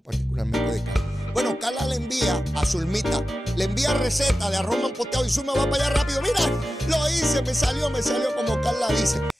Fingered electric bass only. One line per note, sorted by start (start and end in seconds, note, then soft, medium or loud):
0.13 0.51 C2 loud
0.55 0.93 A#1 medium
0.96 1.34 G1 medium
1.80 2.02 D2 medium
2.22 2.43 C2 medium
2.46 2.62 D2 medium
2.63 3.01 C2 medium
3.05 3.27 G#1 medium
3.47 3.85 A#1 medium
3.89 4.27 G#1 medium
4.30 4.68 F2 loud
5.14 5.36 A#1 medium
5.55 5.77 G#1 medium
5.79 5.97 A#1 medium
5.97 6.35 G#1 medium
6.39 6.60 A#1 medium
6.81 7.19 C2 medium
7.22 7.61 A#1 medium
7.64 8.02 G1 medium
8.48 8.70 D2 medium
8.89 9.11 C2 medium
9.13 9.30 D2 medium